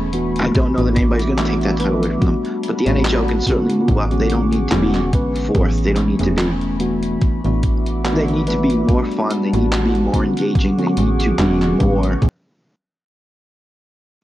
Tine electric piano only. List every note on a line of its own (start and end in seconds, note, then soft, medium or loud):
0.13 0.72 E3 medium
0.13 0.72 A3 medium
0.13 0.72 B3 medium
0.13 0.73 D4 medium
0.13 0.73 F#4 medium
0.77 1.34 E3 medium
0.77 1.34 A3 medium
0.77 1.34 B3 medium
0.77 1.34 D4 medium
0.77 1.34 F#4 medium
1.37 1.75 E3 medium
1.37 1.75 A3 medium
1.37 1.75 B3 medium
1.37 1.76 D4 medium
1.37 1.76 F#4 loud
1.79 2.17 E3 medium
1.79 2.17 A3 medium
1.79 2.17 B3 medium
1.79 2.17 D4 medium
1.79 2.17 B4 medium
2.21 2.80 G3 medium
2.21 2.81 A3 medium
2.21 2.81 B3 medium
2.21 2.81 D4 medium
2.21 2.81 F#4 medium
2.85 3.42 G3 medium
2.85 3.42 A3 medium
2.85 3.42 B3 medium
2.85 3.42 D4 medium
2.85 3.43 F#4 medium
3.46 4.06 D3 medium
3.46 4.06 G#3 medium
3.46 4.06 B3 medium
3.46 4.06 C#4 medium
3.46 4.06 F#4 medium
4.10 4.67 D3 medium
4.10 4.67 G#3 medium
4.10 4.67 B3 medium
4.10 4.67 C#4 medium
4.10 4.68 F#4 medium
4.71 5.09 D3 medium
4.71 5.09 G#3 medium
4.71 5.09 B3 medium
4.71 5.09 C#4 medium
4.71 5.09 F#4 loud
5.13 5.50 D3 medium
5.13 5.51 G#3 medium
5.13 5.51 B3 medium
5.13 5.51 C#4 medium
5.13 5.51 B4 medium
5.54 6.14 E3 medium
5.54 6.14 A3 medium
5.54 6.14 B3 medium
5.54 6.14 C#4 medium
5.54 6.15 G#4 medium
6.19 6.75 E3 medium
6.19 6.76 A3 medium
6.19 6.76 B3 medium
6.19 6.76 C#4 medium
6.19 6.76 G#4 medium
6.79 7.39 E3 medium
6.79 7.39 A3 medium
6.79 7.39 B3 medium
6.79 7.39 D4 medium
6.79 7.39 F#4 medium
7.44 8.00 E3 medium
7.44 8.01 A3 medium
7.44 8.01 B3 medium
7.44 8.01 D4 medium
7.44 8.01 F#4 medium
8.04 8.42 E3 medium
8.04 8.42 A3 medium
8.04 8.42 B3 medium
8.04 8.42 D4 medium
8.04 8.42 F#4 loud
8.46 8.84 E3 medium
8.46 8.84 A3 medium
8.46 8.84 B3 medium
8.46 8.84 D4 medium
8.46 8.85 B4 medium
8.88 9.47 G3 medium
8.88 9.48 A3 medium
8.88 9.48 B3 medium
8.88 9.48 D4 medium
8.88 9.48 F#4 medium
9.53 10.09 G3 medium
9.53 10.09 A3 medium
9.53 10.09 B3 medium
9.53 10.09 D4 medium
9.53 10.09 F#4 medium
10.13 10.72 D3 medium
10.13 10.73 G#3 medium
10.13 10.73 B3 medium
10.13 10.73 C#4 medium
10.13 10.73 F#4 medium
10.78 11.34 D3 medium
10.78 11.34 G#3 medium
10.78 11.34 B3 medium
10.78 11.34 C#4 medium
10.78 11.35 F#4 medium
11.38 11.75 D3 medium
11.38 11.76 G#3 medium
11.38 11.76 B3 medium
11.38 11.76 C#4 medium
11.38 11.76 F#4 loud
11.80 12.17 D3 medium
11.80 12.17 G#3 medium
11.80 12.17 B3 medium
11.80 12.18 C#4 medium
11.80 12.18 B4 medium
12.21 12.29 E3 medium
12.21 12.29 A3 medium
12.21 12.29 B3 medium
12.21 12.29 C#4 medium
12.21 12.29 G#4 medium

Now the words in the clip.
I don't know that anybody's going to take that title away from them, but the NHL can certainly move up. They don't need to be fourth. They don't need to be. They need to be more fun. They need to be more engaging. They need to be more.